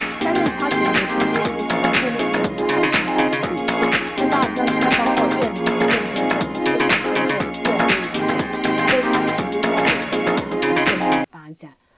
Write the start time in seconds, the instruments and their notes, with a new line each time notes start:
Already playing: slap bass D#2, violin section G#3 F5 C#6
0.10 closed hi-hat, shaker
0.20 slap bass G#1, reed electric piano A#3 C4 D#4 G4, violin section G5 C6, open hi-hat
0.35 slap bass G#1, closed hi-hat, shaker
0.46 slap bass G#2, kick, closed hi-hat, shaker
0.59 reed electric piano A#3 C4 D#4 G4, muted slap bass stroke, closed hi-hat, shaker
0.71 slap bass G#1, open hi-hat
0.85 slap bass G#1, closed hi-hat, shaker
0.95 slap bass G#2, kick, clap, closed hi-hat, shaker
1.09 reed electric piano A#3 C4 D#4 G4, closed hi-hat, shaker
1.20 slap bass G#1, open hi-hat
1.34 slap bass G#1, closed hi-hat, shaker
1.44 slap bass D#2, reed electric piano A#3 C#4 F4 G#4, violin section F5 C#6, kick, closed hi-hat, shaker
1.59 closed hi-hat, shaker
1.70 slap bass A#1, open hi-hat
1.83 slap bass A#1, reed electric piano A#3 C#4 F4 G#4, closed hi-hat, shaker
1.95 slap bass D#2, kick, clap, closed hi-hat, shaker
2.09 closed hi-hat, shaker
2.19 slap bass A#1, reed electric piano C4 D#4 F4 G#4, open hi-hat
2.33 slap bass A#1, closed hi-hat, shaker
2.44 slap bass C#2, violin section F4 D#5 C6, kick, closed hi-hat, shaker
2.58 reed electric piano C4 D#4 F4 G#4, closed hi-hat, shaker
2.69 slap bass C#3, open hi-hat
2.83 slap bass C#3, closed hi-hat, shaker
2.94 slap bass C#2, kick, clap, closed hi-hat, shaker
3.07 reed electric piano C4 D#4 F4 G#4, closed hi-hat, shaker
3.18 slap bass C#3, open hi-hat
3.33 slap bass C#3, closed hi-hat, shaker
3.42 slap bass D#2, reed electric piano A#3 C#4 F4 G#4, violin section G#4 F5 C#6, kick, closed hi-hat, shaker
3.57 closed hi-hat, shaker
3.68 slap bass A#1, open hi-hat
3.81 slap bass A#1, reed electric piano A#3 C#4 F4 G#4, closed hi-hat, shaker
3.93 slap bass D#2, kick, clap, closed hi-hat, shaker
4.07 closed hi-hat, shaker
4.17 slap bass G#1, violin section G#3 G5 C6, reed electric piano A#3 C4 D#4 G4, open hi-hat
4.32 slap bass G#1, closed hi-hat, shaker
4.42 slap bass G#2, kick, closed hi-hat, shaker
4.56 reed electric piano A#3 C4 D#4 G4, muted slap bass stroke, closed hi-hat, shaker
4.67 slap bass G#1, open hi-hat
4.81 slap bass G#1, closed hi-hat, shaker
4.91 reed electric piano A#3 C4 D#4 G4, kick, clap, closed hi-hat, shaker
5.05 reed electric piano A#3 C4 D#4 G4, closed hi-hat, shaker
5.16 slap bass G#1, reed electric piano A#3 C4 D#4 G4, open hi-hat
5.31 slap bass G#1, closed hi-hat, shaker
5.41 slap bass D#2, reed electric piano A#3 C#4 F4 G#4, violin section G#4 F5 C#6, kick, closed hi-hat, maracas, shaker
5.56 closed hi-hat, maracas, shaker
5.66 slap bass A#1, open hi-hat, maracas
5.80 slap bass A#1, reed electric piano A#3 C#4 F4 G#4, closed hi-hat, shaker, maracas
5.91 slap bass D#2, kick, clap, closed hi-hat, maracas, shaker
6.04 closed hi-hat, maracas, shaker
6.15 slap bass A#1, reed electric piano C4 D#4 F4 G#4, open hi-hat, maracas
6.30 slap bass A#1, closed hi-hat, maracas, shaker
6.41 slap bass C#2, violin section F4 D#5 C6, kick, closed hi-hat, maracas, shaker
6.54 reed electric piano C4 D#4 F4 G#4, closed hi-hat, maracas, shaker
6.66 slap bass C#3, open hi-hat, maracas
6.79 slap bass C#3, closed hi-hat, maracas, shaker
6.90 slap bass C#2, kick, clap, closed hi-hat, maracas, shaker
7.04 reed electric piano C4 D#4 F4 G#4, closed hi-hat, maracas, shaker
7.15 slap bass C#3, open hi-hat, maracas
7.29 slap bass C#3, closed hi-hat, maracas, shaker
7.39 slap bass D#2, violin section G#3 F5 C#6, reed electric piano A#3 C#4 F4 G#4, kick, closed hi-hat, maracas, shaker
7.53 closed hi-hat, maracas, shaker
7.65 slap bass A#1, open hi-hat, maracas
7.78 slap bass A#1, reed electric piano A#3 C#4 F4 G#4, closed hi-hat, maracas, shaker
7.89 slap bass D#2, kick, clap, closed hi-hat, maracas, shaker
8.03 closed hi-hat, maracas, shaker
8.14 slap bass G#1, reed electric piano A#3 C4 D#4 G4, violin section G5 C6, open hi-hat, maracas
8.28 slap bass G#1, closed hi-hat, maracas, shaker
8.38 slap bass G#2, kick, closed hi-hat, maracas, shaker
8.53 reed electric piano A#3 C4 D#4 G4, muted slap bass stroke, closed hi-hat, maracas, shaker
8.63 slap bass G#1, open hi-hat, maracas
8.77 slap bass G#1, closed hi-hat, maracas, shaker
8.89 slap bass G#2, kick, clap, closed hi-hat, maracas, shaker
9.02 reed electric piano A#3 C4 D#4 G4, closed hi-hat, shaker, maracas
9.13 slap bass G#1, open hi-hat, maracas
9.28 slap bass G#1, closed hi-hat, maracas, shaker
9.38 slap bass D#2, reed electric piano A#3 C#4 F4 G#4, violin section F5 C#6, kick, closed hi-hat, maracas, shaker
9.52 closed hi-hat, shaker, maracas
9.63 slap bass A#1, open hi-hat, maracas
9.76 slap bass A#1, reed electric piano A#3 C#4 F4 G#4, closed hi-hat, maracas, shaker
9.88 slap bass D#2, kick, clap, closed hi-hat, maracas, shaker
10.02 closed hi-hat, maracas, shaker
10.12 slap bass A#1, reed electric piano C4 D#4 F4 G#4, open hi-hat, maracas
10.26 slap bass A#1, closed hi-hat, maracas, shaker
10.37 slap bass C#2, violin section F4 D#5 C6, kick, closed hi-hat, maracas, shaker
10.51 reed electric piano C4 D#4 F4 G#4, closed hi-hat, maracas, shaker
10.62 slap bass C#3, open hi-hat, maracas
10.76 slap bass C#3, closed hi-hat, maracas, shaker
10.87 slap bass C#2, kick, clap, closed hi-hat, maracas, shaker
11.00 reed electric piano C4 D#4 F4 G#4, closed hi-hat, maracas, shaker
11.12 slap bass C#3, open hi-hat, maracas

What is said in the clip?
但是它其实评估就是整个负面因子大概也消化完毕。那当然在在包括越南的证监会监管政策越来越严格，所以它其实应该觉得是一个长期正面的发展。